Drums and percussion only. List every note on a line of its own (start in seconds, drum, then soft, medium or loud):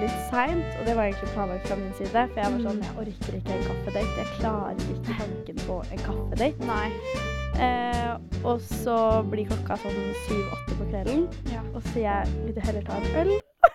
0.07 kick soft
0.07 snare medium
0.07 hi-hat pedal medium
0.33 snare soft
0.47 brush sweep medium
0.47 kick soft
0.47 snare soft
0.86 kick soft
0.86 snare medium
0.86 hi-hat pedal medium
1.11 snare soft
1.25 brush sweep soft
1.25 kick soft
1.25 snare soft
1.64 kick soft
1.64 snare medium
1.64 hi-hat pedal medium
2.04 brush sweep medium
2.04 kick soft
2.04 snare soft
2.43 kick soft
2.43 snare medium
2.43 hi-hat pedal medium
2.68 snare soft
2.82 brush sweep medium
2.82 kick soft
2.82 snare soft
3.21 kick soft
3.21 snare medium
3.21 hi-hat pedal medium
3.47 snare soft
3.61 brush sweep medium
3.61 kick soft
3.61 snare soft
4.00 kick soft
4.00 snare medium
4.00 hi-hat pedal medium
4.25 snare soft
4.39 brush sweep soft
4.39 kick soft
4.39 snare soft
4.78 kick soft
4.78 snare medium
4.78 hi-hat pedal medium
5.03 snare soft
5.18 brush sweep medium
5.18 kick soft
5.18 snare soft
5.57 kick soft
5.57 snare medium
5.57 hi-hat pedal medium
5.83 snare soft
5.97 brush sweep soft
5.97 kick soft
5.97 snare soft
6.36 kick soft
6.36 snare medium
6.36 hi-hat pedal medium
6.61 snare soft
6.75 brush sweep soft
6.75 kick soft
6.75 snare soft
7.14 kick soft
7.14 snare medium
7.14 hi-hat pedal medium
7.53 brush sweep medium
7.53 kick soft
7.53 snare soft
7.92 kick soft
7.92 snare medium
7.92 hi-hat pedal medium
8.32 brush sweep medium
8.32 kick soft
8.32 snare soft
8.71 kick soft
8.71 snare medium
8.71 hi-hat pedal medium
8.96 snare soft
9.10 brush sweep soft
9.10 kick soft
9.10 snare soft
9.50 kick soft
9.50 snare medium
9.50 hi-hat pedal medium
9.75 snare soft
9.89 brush sweep soft
9.89 kick soft
9.89 snare soft
10.28 kick soft
10.28 snare medium
10.28 hi-hat pedal medium
10.67 brush sweep soft
10.67 kick soft
10.67 snare soft
11.07 kick soft
11.07 snare medium
11.07 hi-hat pedal medium
11.31 snare soft
11.46 brush sweep medium
11.46 kick soft
11.46 snare soft
11.85 kick soft
11.85 snare medium
11.85 hi-hat pedal medium
12.24 brush sweep soft
12.24 kick soft
12.24 snare soft
12.64 kick soft
12.64 snare medium
12.64 hi-hat pedal medium
12.89 snare soft
13.03 brush sweep medium
13.03 kick soft
13.03 snare soft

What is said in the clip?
litt seint, og det var egentlig planlagt fra min side. For jeg var sånn Mm. Jeg orker ikke en kaffedate. Jeg klarer ikke tanken på en kaffedate. Eh, og så blir klokka sånn syv-åtte på kvelden, Ja. og sier jeg vil du heller ta en øl?